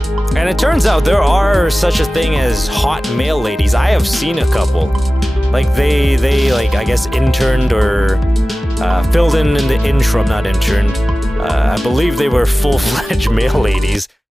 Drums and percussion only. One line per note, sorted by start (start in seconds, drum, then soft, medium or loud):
0.04 closed hi-hat medium
0.18 high woodblock medium
0.31 kick loud
0.31 closed hi-hat medium
0.59 closed hi-hat medium
0.59 high woodblock medium
0.72 kick loud
0.86 snare loud
0.86 closed hi-hat loud
1.13 kick loud
1.27 closed hi-hat medium
1.54 kick loud
1.54 closed hi-hat medium
1.81 closed hi-hat medium
1.95 kick loud
1.95 snare loud
2.22 closed hi-hat medium
2.36 kick loud
2.36 high woodblock medium
2.50 closed hi-hat medium
2.77 kick loud
2.77 high woodblock medium
3.04 snare loud
3.04 closed hi-hat loud
3.18 kick loud
3.45 closed hi-hat medium
3.45 high woodblock medium
3.59 kick loud
3.72 closed hi-hat medium
4.00 kick loud
4.00 closed hi-hat medium
4.13 snare loud
4.40 kick loud
4.40 closed hi-hat soft
4.44 closed hi-hat soft
4.47 closed hi-hat medium
4.51 closed hi-hat medium
4.54 closed hi-hat medium
4.54 high woodblock medium
4.58 closed hi-hat medium
4.61 closed hi-hat medium
4.64 closed hi-hat medium
4.68 closed hi-hat medium
4.81 kick loud
4.95 closed hi-hat soft
4.95 high woodblock medium
4.98 closed hi-hat soft
5.02 closed hi-hat medium
5.05 closed hi-hat medium
5.22 kick loud
5.22 snare loud
5.22 closed hi-hat loud
5.63 kick loud
5.63 closed hi-hat medium
5.91 closed hi-hat medium
6.04 kick loud
6.18 closed hi-hat medium
6.31 snare medium
6.35 snare medium
6.38 snare medium
6.42 snare medium
6.45 snare medium
6.48 kick loud
6.48 snare medium
6.52 snare loud
6.55 snare loud
6.55 closed hi-hat medium
6.72 high woodblock medium
6.86 kick loud
6.86 closed hi-hat medium
7.13 closed hi-hat medium
7.13 high woodblock medium
7.27 kick loud
7.41 snare loud
7.41 closed hi-hat medium
7.68 kick loud
7.81 closed hi-hat medium
7.81 high woodblock medium
8.09 closed hi-hat medium
8.22 kick loud
8.36 closed hi-hat medium
8.50 snare loud
8.63 kick loud
8.77 closed hi-hat medium
8.90 high woodblock medium
9.04 kick loud
9.04 closed hi-hat soft
9.31 closed hi-hat medium
9.31 high woodblock medium
9.45 kick loud
9.59 snare loud
9.59 closed hi-hat medium
9.86 kick loud
10.00 closed hi-hat medium
10.27 kick loud
10.27 closed hi-hat medium
10.54 closed hi-hat medium
10.68 kick loud
10.68 snare loud
10.95 closed hi-hat medium
11.09 kick loud
11.09 high woodblock medium
11.22 closed hi-hat medium
11.50 kick loud
11.50 closed hi-hat medium
11.50 high woodblock medium
11.77 snare loud
11.77 closed hi-hat medium
11.91 kick loud
12.18 closed hi-hat medium
12.18 high woodblock medium
12.31 kick loud
12.45 closed hi-hat medium
12.72 kick loud
12.72 closed hi-hat medium
12.86 snare loud
13.13 kick loud
13.13 closed hi-hat medium
13.27 high woodblock medium
13.41 closed hi-hat medium
13.54 kick loud
13.68 closed hi-hat soft
13.71 closed hi-hat soft
13.75 closed hi-hat soft
13.75 high woodblock medium
13.78 closed hi-hat medium
13.81 closed hi-hat medium
13.85 closed hi-hat medium
13.88 closed hi-hat medium
13.92 closed hi-hat medium